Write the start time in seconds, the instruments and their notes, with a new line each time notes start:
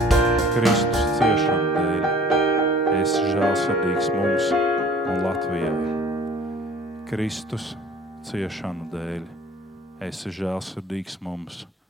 Already playing: upright bass A#1, grand piano A#2 D4 F4 A#4 F5 G#5, downlifter
0.11 grand piano D4 F4 A#4 C5, kick, closed hi-hat
0.25 closed hi-hat
0.38 upright bass A#1, grand piano D4 F4 A#4 C5, closed hi-hat
0.52 closed hi-hat
0.65 grand piano D4 F4 A#4 F5, snare, clap
0.93 upright bass D2, grand piano D4 F4 A#4 G#5, closed hi-hat
1.07 closed hi-hat
1.21 grand piano D#3 D#4 G4 A#4 G5
1.48 grand piano D#4 G4 A#4 G5
1.75 grand piano D#4 G4 A#4 G5
2.03 grand piano D#4 G4 A#4 G5
2.30 grand piano D#4 G4 A#4 G5
2.58 grand piano D#4 G4 A#4 G5
2.86 grand piano D#4 G4 A#4 G5
3.13 grand piano D#4 G4 A#4 F5
3.41 grand piano C#4 F4 G#4 F5
3.68 grand piano C#4 F4 G#4 A#4
3.95 grand piano C#4 F4 G#4 F5
4.23 grand piano C#4 F4 G#4 C#5
4.51 grand piano C#4 F4 G#4 F5
4.78 grand piano C#4 F4 G#4 F5
5.06 grand piano C#4 F4 G#4 F5
5.33 grand piano C#4 F4 G#4 F5
5.59 grand piano D#2 A#3 D#4 G4
5.64 grand piano D#5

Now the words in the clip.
Kristus ciešanu dēļ, esi žēlsirdīgs mums un Latvijai. Kristus ciešanu dēļ, esi žēlsirdīgs mums